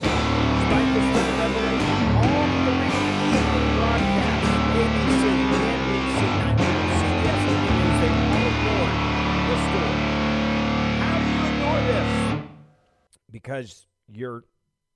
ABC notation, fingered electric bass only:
X:1
M:4/4
L:1/16
Q:"Swing" 1/4=55
K:Dm
V:1 name="Fingered electric bass" clef=bass
D,,,2 C,,4 G,,, D,,, F,,,2 G,,,2 D,,,2 C,, D,,, | D,,,2 C,,4 G,,, D,,, F,,,2 G,,,2 D,,,2 D,,,2- | D,,,16 |]